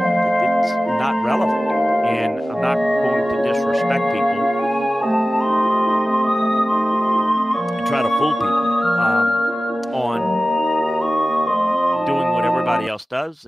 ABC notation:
X:1
M:6/8
L:1/16
Q:3/8=47
K:Bbm
V:1 name="Flute"
f4 b2 =a2 f2 z2 | e4 d2 f4 a2 | =a2 c'4 e'2 c'4 | d'4 e'2 f'4 z2 |
b4 d'2 c'2 =a4 |]
V:2 name="Oboe"
c8- c2 z2 | d12 | e12 | d8- d2 z2 |
e12 |]
V:3 name="Clarinet"
F, =A, C F C A, A, C E F E C | F, B, D F D B, F, B, D F D B, | =A, C E F E C A, C E F E C | F, B, D F D B, F, B, D F D B, |
G, B, E G E B, =A, C E F E C |]
V:4 name="French horn"
=A,8- A,2 z2 | B,12 | =A,12 | B,12- |
B,4 z2 F,6 |]
V:5 name="Bassoon" clef=bass
F,,4 z2 E,,6 | D,12 | C,8- C,2 z2 | B,,12 |
E,,6 F,,6 |]